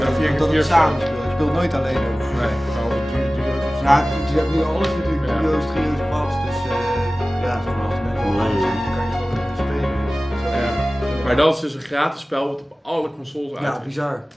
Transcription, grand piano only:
X:1
M:4/4
L:1/8
Q:1/4=126
K:Db
V:1 name="Grand piano"
[B,DGd] [B,DGA] [B,DGd] [B,DGd] [B,DGd] [B,DGd] [B,DGd] [B,DGd] | [A,DFd] [A,DFd] [A,DFd] [A,DFd] [A,DFd] [A,DFe] [A,DFd] [A,DFd] | [A,DFc] [A,DFd] [A,DFd] [A,DFd] [A,DFd] [A,DFd] [A,DFdf] [A,DFda] | [B,DGd] [B,DGd] [B,DGd] [B,DGd] [B,DGd] [B,DGd] [B,DGA] [B,DGB] |
[B,DGd] [B,DGd] [B,DGd] [B,DGd] [B,DGd] [B,DGd] [B,DGd] [B,DGd] | [A,DFd] [A,DFd] [A,DFd] [A,DFB] [A,DFd] [A,DFe] [A,DFA] [A,DFd] |]
V:2 name="Grand piano" clef=bass
D,3 z4 z | A,,3 z4 z | A,,3 z4 z | D,3 z4 z |
D,3 z4 z | A,,3 z4 z |]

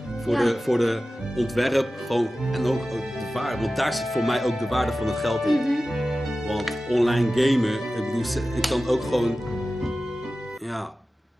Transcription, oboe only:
X:1
M:3/4
L:1/8
Q:1/4=153
K:Gmix
V:1 name="Oboe"
^f6 | g6 | [K:G] a6- | a6 |
a6- | a6 | b6 | a4- a z |
b2 c'2 b2 |]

